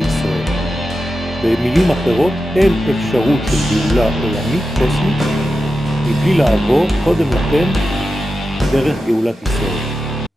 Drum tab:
CC |x---x---x---x---|x---------------|----------------|
HH |----------------|----o---o---o---|o---o---o---o---|
SD |--------o-------|--------o--o----|--------o-------|
T1 |--------------o-|----------------|----------------|
FT |---------------o|----------------|----------------|
BD |o-o-----o---o---|o-o---o-------o-|o-o-o---o---o---|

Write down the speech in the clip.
ישראל. במילים אחרות, אין אפשרות של גאולה עולמית, קוסמית, מבלי לעבור קודם לכן דרך גאולת ישראל.